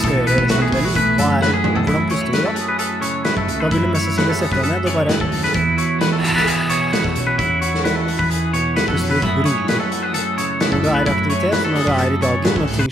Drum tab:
HH |x-x-x-o-x-x-----|x-x-x-x-x-x-x-x-|x-x-x-o-x-x-x-o-|x-x-x-x-x-x-x-x-|
SD |----o-------o---|----o-------o---|----o--o----o--o|----o--o----o---|
T2 |--------------o-|----------------|----------------|----------------|
FT |---------------o|----------------|----------------|----------------|
BD |o--o--o-o-------|o------------o--|o------o-----o--|o------------o--|

HH |x-x-x-o-x-x-x-o-|x-x-x-x-x-x-x-x-|x-x-x-o-x-x-x-o-|
SD |---oo-------o---|----o-------o---|----o-------o---|
T2 |----------------|----------------|----------------|
FT |----------------|----------------|----------------|
BD |o------o-----o--|o------------o--|o------o-----o--|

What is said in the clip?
skal gjøre resten av kvelden. Er, hvordan puster du da? Og da vil du mest sannsynlig sette deg ned og bare Du puster rolig. Mm. Når du er i aktivitet, når du er i dagen, når ting